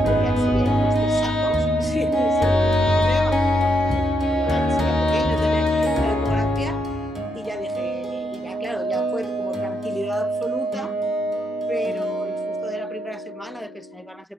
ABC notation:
X:1
M:4/4
L:1/16
Q:"Swing 16ths" 1/4=101
K:G#dor
V:1 name="Grand piano"
[DGB]16 | [A,CDFc]12- [A,CDFc]2 [A,CDFc]2- | [A,CDFc]8 [CE=G^G]8 | z16 |
z16 | z16 |]
V:2 name="Steel-string acoustic guitar"
[G,,B,DG]2 B,2 D2 G2 D2 B,2 D2 G2 | [F,A]2 C2 D2 A2 D2 C2 D2 D,2 | [D,A]2 C2 D2 G A C,2 C2 E2 G2 | G,,2 D2 B,2 G2 G,2 D2 B,2 G2 |
G,,2 D2 B,2 G2 G,2 D2 B,2 G2 | [F,CDA]16 |]
V:3 name="Violin"
B,4 C2 D6 z2 C2 | D6 C6 C4 | D4 D3 C6- C z2 | z16 |
z16 | z16 |]
V:4 name="Fingered electric bass" clef=bass
G,,,3 G,,, G,,,6 D,,4 z2 | F,,,3 F,,, F,,,6 C,,4 D,,2 | D,,3 D,, D,,4 C,,2 G,,,4 z2 | z16 |
z16 | z16 |]